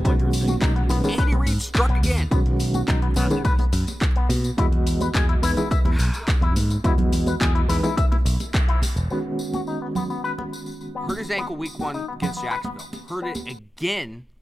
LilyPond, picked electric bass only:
\new Staff \with { instrumentName = "Picked electric bass" } { \clef bass \time 4/4 \key b \major \tempo 4 = 106 b,,16 b,,8. b,,16 r16 b,,16 r8 b,,16 gis,16 r8 b,,16 dis,16 r16 | b,,16 b,,8. b,,16 r16 b,,16 r8. fis,16 r8. b,16 r16 | e,16 e,8. e,16 r16 e,16 r8 e,16 b,,16 r8 e,16 gis,16 r16 | e,16 e,8. e,16 r16 e,16 r8. b,,16 r4 e,,16 |
r1 | r1 | }